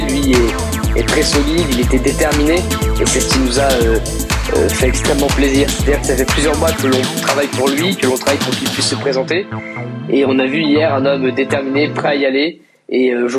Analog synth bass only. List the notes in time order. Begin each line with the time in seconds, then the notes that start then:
0.09 A1
0.34 A1
0.59 E2
1.08 A1
1.58 A1
2.07 A1
2.32 A1
2.57 E2
3.07 A1
3.56 A1
4.06 A1
4.31 A1
4.55 E2
5.05 A1
5.55 A1
6.04 A1
6.29 A1
6.54 E2